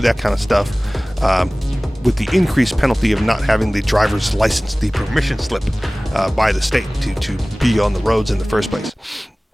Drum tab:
HH |xxoxxxoxxooxxxox|xxoxxxoxxooxxxox|xxoxxxoxxxoxxxox|xxoxxxoxxooxxxox|
CP |----------------|----x-------x---|----x-------x---|----x-------x---|
SD |----------------|----------------|----------------|----------------|
T2 |-----o-------o-o|-----o-------o--|-----o-------o--|-----o-------o--|
BD |o---o---o---o---|o---o-o-o---o---|o---o---o---o---|o---o-o-o---o---|

HH |xxoxxxoxxxox----|
CP |-x--x-----------|
SD |-------------ooo|
T2 |-o---o----------|
BD |o-o-o---o-------|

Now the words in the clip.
that kind of stuff. Um, with the increased penalty of not having the driver's license, the permission slip uh, by the state to to be on the roads in the first place.